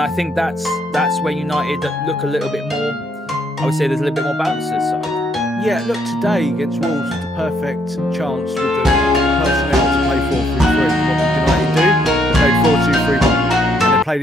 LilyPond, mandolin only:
\new Staff \with { instrumentName = "Mandolin" } { \time 6/8 \key des \major \tempo 4. = 68 a''4 c'''8 a''4 c'''8 | aes''4 ees''8 f''4 c'''8 | bes''4 f''8 ges''4 bes''8 | aes''4 bes''4. f''8 |
a''2~ a''8 a'8 | aes'8 f'8 ees'8 f'4 r8 | ges'2 aes'8 bes'8 | aes'8 f'8 ees'8 f'8 ges'8 a'8 | }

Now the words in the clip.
I think that's that's where United look a little bit more. I would say there's a little bit more balance to the side. Yeah, look, today against Wolves was the perfect chance with the with the personnel to play 4-3-3. And what did United do? They played 4-2-3-1 and they played